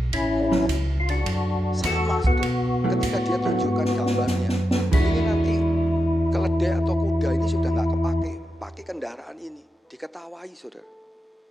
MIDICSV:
0, 0, Header, 1, 6, 480
1, 0, Start_track
1, 0, Tempo, 569260
1, 111, Time_signature, 4, 2, 24, 8
1, 1552, Tempo, 599401
1, 2992, Tempo, 640342
1, 3952, Tempo, 661521
1, 7837, End_track
2, 0, Start_track
2, 0, Title_t, "Tonewheel organ"
2, 0, Program_c, 0, 16
2, 112, Note_on_c, 0, 64, 99
2, 118, Note_on_c, 0, 61, 76
2, 554, Note_off_c, 0, 64, 0
2, 557, Note_off_c, 0, 61, 0
2, 842, Note_on_c, 0, 65, 66
2, 921, Note_off_c, 0, 65, 0
2, 927, Note_on_c, 0, 62, 64
2, 938, Note_on_c, 0, 66, 80
2, 1524, Note_off_c, 0, 62, 0
2, 1529, Note_off_c, 0, 66, 0
2, 1563, Note_on_c, 0, 66, 76
2, 1573, Note_on_c, 0, 69, 93
2, 1859, Note_off_c, 0, 66, 0
2, 1864, Note_off_c, 0, 69, 0
2, 1894, Note_on_c, 0, 59, 62
2, 1894, Note_on_c, 0, 66, 96
2, 3444, Note_off_c, 0, 59, 0
2, 3444, Note_off_c, 0, 66, 0
2, 3966, Note_on_c, 0, 64, 75
2, 6355, Note_off_c, 0, 64, 0
2, 7837, End_track
3, 0, Start_track
3, 0, Title_t, "Hollow-body jazz guitar"
3, 0, Program_c, 1, 26
3, 436, Note_on_c, 1, 54, 63
3, 442, Note_on_c, 1, 61, 67
3, 450, Note_on_c, 1, 64, 76
3, 571, Note_off_c, 1, 54, 0
3, 573, Note_off_c, 1, 61, 0
3, 578, Note_off_c, 1, 64, 0
3, 2354, Note_on_c, 1, 54, 60
3, 2358, Note_on_c, 1, 57, 62
3, 2364, Note_on_c, 1, 64, 73
3, 2488, Note_off_c, 1, 54, 0
3, 2490, Note_off_c, 1, 57, 0
3, 2493, Note_off_c, 1, 64, 0
3, 2844, Note_on_c, 1, 54, 56
3, 2847, Note_on_c, 1, 57, 61
3, 2853, Note_on_c, 1, 64, 71
3, 2980, Note_off_c, 1, 54, 0
3, 2981, Note_off_c, 1, 57, 0
3, 2984, Note_off_c, 1, 64, 0
3, 3950, Note_on_c, 1, 52, 57
3, 3960, Note_on_c, 1, 56, 57
3, 3966, Note_on_c, 1, 62, 61
3, 3972, Note_on_c, 1, 66, 67
3, 6368, Note_off_c, 1, 52, 0
3, 6378, Note_off_c, 1, 56, 0
3, 6384, Note_off_c, 1, 62, 0
3, 6390, Note_off_c, 1, 66, 0
3, 7837, End_track
4, 0, Start_track
4, 0, Title_t, "Tonewheel organ"
4, 0, Program_c, 2, 16
4, 0, Note_on_c, 2, 35, 81
4, 92, Note_off_c, 2, 35, 0
4, 104, Note_on_c, 2, 33, 81
4, 569, Note_off_c, 2, 33, 0
4, 579, Note_on_c, 2, 37, 83
4, 1048, Note_off_c, 2, 37, 0
4, 1063, Note_on_c, 2, 42, 79
4, 1536, Note_off_c, 2, 42, 0
4, 1548, Note_on_c, 2, 40, 84
4, 1851, Note_off_c, 2, 40, 0
4, 1873, Note_on_c, 2, 40, 36
4, 1947, Note_off_c, 2, 40, 0
4, 2018, Note_on_c, 2, 47, 79
4, 2485, Note_off_c, 2, 47, 0
4, 2502, Note_on_c, 2, 45, 85
4, 2978, Note_off_c, 2, 45, 0
4, 2994, Note_on_c, 2, 44, 76
4, 3452, Note_off_c, 2, 44, 0
4, 3467, Note_on_c, 2, 42, 84
4, 3939, Note_off_c, 2, 42, 0
4, 3955, Note_on_c, 2, 40, 81
4, 6344, Note_off_c, 2, 40, 0
4, 7837, End_track
5, 0, Start_track
5, 0, Title_t, "Cymbal swell"
5, 4289, Note_on_c, 9, 59, 45
5, 5786, Note_off_c, 9, 59, 0
5, 7837, End_track
6, 0, Start_track
6, 0, Title_t, "Drums"
6, 108, Note_on_c, 9, 36, 26
6, 108, Note_on_c, 9, 51, 61
6, 192, Note_off_c, 9, 36, 0
6, 193, Note_off_c, 9, 51, 0
6, 433, Note_on_c, 9, 38, 61
6, 517, Note_off_c, 9, 38, 0
6, 583, Note_on_c, 9, 36, 23
6, 583, Note_on_c, 9, 44, 50
6, 583, Note_on_c, 9, 51, 60
6, 667, Note_off_c, 9, 36, 0
6, 667, Note_off_c, 9, 44, 0
6, 667, Note_off_c, 9, 51, 0
6, 915, Note_on_c, 9, 51, 41
6, 1000, Note_off_c, 9, 51, 0
6, 1063, Note_on_c, 9, 36, 23
6, 1064, Note_on_c, 9, 51, 58
6, 1148, Note_off_c, 9, 36, 0
6, 1148, Note_off_c, 9, 51, 0
6, 1547, Note_on_c, 9, 38, 36
6, 1548, Note_on_c, 9, 44, 55
6, 1548, Note_on_c, 9, 51, 68
6, 1550, Note_on_c, 9, 36, 20
6, 1627, Note_off_c, 9, 38, 0
6, 1628, Note_off_c, 9, 44, 0
6, 1628, Note_off_c, 9, 51, 0
6, 1631, Note_off_c, 9, 36, 0
6, 1874, Note_on_c, 9, 36, 50
6, 1954, Note_off_c, 9, 36, 0
6, 2021, Note_on_c, 9, 51, 58
6, 2022, Note_on_c, 9, 36, 19
6, 2101, Note_off_c, 9, 51, 0
6, 2102, Note_off_c, 9, 36, 0
6, 2503, Note_on_c, 9, 36, 24
6, 2503, Note_on_c, 9, 44, 59
6, 2503, Note_on_c, 9, 51, 65
6, 2583, Note_off_c, 9, 36, 0
6, 2583, Note_off_c, 9, 44, 0
6, 2583, Note_off_c, 9, 51, 0
6, 3151, Note_on_c, 9, 38, 51
6, 3226, Note_off_c, 9, 38, 0
6, 3309, Note_on_c, 9, 38, 65
6, 3384, Note_off_c, 9, 38, 0
6, 3468, Note_on_c, 9, 38, 59
6, 3469, Note_on_c, 9, 44, 51
6, 3543, Note_off_c, 9, 38, 0
6, 3544, Note_off_c, 9, 44, 0
6, 3629, Note_on_c, 9, 38, 59
6, 3704, Note_off_c, 9, 38, 0
6, 3794, Note_on_c, 9, 38, 80
6, 3869, Note_off_c, 9, 38, 0
6, 3957, Note_on_c, 9, 36, 54
6, 3958, Note_on_c, 9, 49, 59
6, 4029, Note_off_c, 9, 36, 0
6, 4030, Note_off_c, 9, 49, 0
6, 7837, End_track
0, 0, End_of_file